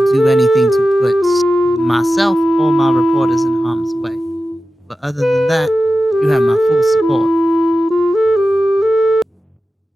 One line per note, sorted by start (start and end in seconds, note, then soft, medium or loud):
0.00 0.20 G4 medium
0.18 0.70 A4 medium
0.69 1.24 G4 soft
1.22 1.76 F4 soft
1.77 4.56 E4 medium
5.20 5.68 B4 medium
5.67 6.13 A4 soft
6.12 6.57 G4 medium
6.55 7.03 A4 medium
7.01 7.90 E4 medium
7.90 8.16 F4 medium
8.14 8.38 A4 medium
8.36 8.84 G4 soft
8.82 9.22 A4 medium